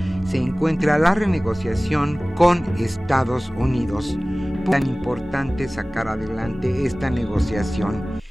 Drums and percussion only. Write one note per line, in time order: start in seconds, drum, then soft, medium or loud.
0.80 snare medium
1.27 floor tom medium
1.73 kick medium
1.73 floor tom medium
2.44 floor tom medium
2.67 snare medium
2.90 floor tom medium
3.61 kick medium
3.61 floor tom loud
4.31 floor tom medium
4.55 snare medium
5.02 floor tom medium
5.49 kick medium
5.49 snare soft
5.72 snare soft
5.96 high tom medium
6.19 high tom medium
6.42 mid tom medium
6.66 mid tom medium
6.89 floor tom medium
7.12 floor tom medium
7.36 kick loud
7.36 floor tom loud
7.36 crash loud
7.36 tambourine medium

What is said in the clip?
se encuentra la renegociación con Estados Unidos? tan importante sacar adelante esta negociación?